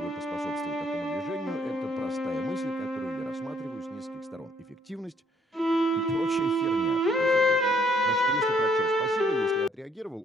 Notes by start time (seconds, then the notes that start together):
0.06 D4
1.47 C4
5.56 E4
6.08 E4
7.13 C5
7.64 B4
8.42 A4
9.20 G4